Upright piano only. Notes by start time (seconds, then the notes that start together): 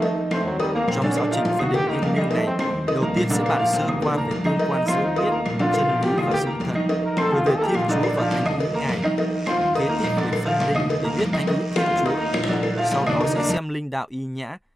0.03 D#3 D#4 D#5
0.32 C4 C5 C6
0.60 D#4 D#5 D#6
0.75 A#3 A#4 A#5
1.04 D3 D4 D5
1.31 F3 F4 F5
1.59 D#4 D#5 D#6
1.89 A#3 A#4 A#5
2.17 D#3 D#4 D#5
2.31 D#3 D#4 D#5
2.59 C4 C5 C6
2.87 D#4 D#5 D#6
3.02 A#3 A#4 A#5
3.30 D3 D4 D5
3.58 F3 F4 F5
3.88 D#4 D#5 D#6
4.17 A#3 A#4 A#5
4.45 D#3 D#4 D#5
4.60 D#3 D#4 D#5
4.89 C4 C5 C6
5.17 D#4 D#5 D#6
5.31 A#3 A#4 A#5
5.60 D3 D4 D5
5.89 F3 F4 F5
6.17 D#4 D#5 D#6
6.46 A#3 A#4 A#5
6.75 D#3 D#4 D#5
6.89 D#3 D#4 D#5
7.17 C4 C5 C6
7.47 D#4 D#5 D#6
7.61 A#3 A#4 A#5
7.89 D3 D4 D5
8.18 F3 F4 F5
8.45 D#4 D#5 D#6
8.74 A#3 A#4 A#5
9.04 D#3 D#4 D#5
9.18 D#3 D#4 D#5
9.47 C4 C5 C6
9.75 D#4 D#5 D#6
9.89 A#3 A#4 A#5
10.17 D3 D4 D5
10.46 F3 F4 F5
10.75 D#4 D#5 D#6
11.04 A#3 A#4 A#5
11.33 D#3 D#4 D#5
11.47 D#3 D#4 D#5
11.77 C4 C5 C6
12.05 D#4 D#5 D#6
12.20 A#3 A#4 A#5
12.48 D3 D4 D5
12.77 F3 F4 F5
13.06 D#4 D#5 D#6
13.35 A#3 A#4 A#5